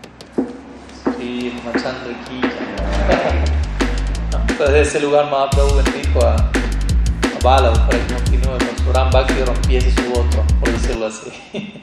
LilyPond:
<<
  \new Staff \with { instrumentName = "Sub bass" } { \clef bass \time 4/4 \key g \major \tempo 4 = 175 r1 | r1 | a,,4 r8 d,4 g,,4. | a,,4 r8 d,8 r2 |
a,,4 r8 d,4 g,,4. | a,,4 r8 d,4 a,,4. | a,,4 r8 d,4 g,,4. | a,,4 r8 d,4 a,,8. a,,16 e,,8 | }
  \new DrumStaff \with { instrumentName = "Drums" } \drummode { \time 4/4 bd8 bd8 sn4 r8 bd8 sn4 | bd8 bd8 sn4 r8 bd8 sn8 sn8 | <hh bd>8 <hh bd>8 <hh sn>8 hh8 hh8 <hh bd>8 <hh sn>8 hh16 hh16 | <hh bd>8 <hh bd>8 <hh sn>8 hh8 r4 r4 |
<cymc hh bd>8 <hh bd>8 <hh sn>16 sn16 hh8 hh8 <hh bd>8 <hh sn>16 sn16 hh16 hh16 | <hh bd>8 <hh bd>8 <hh sn>16 sn16 hho8 hh8 <hh bd>8 <hh sn>16 <bd sn>16 <hh sn>16 hh16 | <hh bd>8 <hh bd>8 <hh sn>16 sn16 hh8 hh8 <hh bd>8 <hh sn>16 sn16 hh16 hh16 | <hh bd>8 <hh bd>8 <hh sn>16 sn16 hho8 <hh sn>8 <hh bd>8 <hh sn>16 <hh bd sn>16 <hh sn>8 | }
>>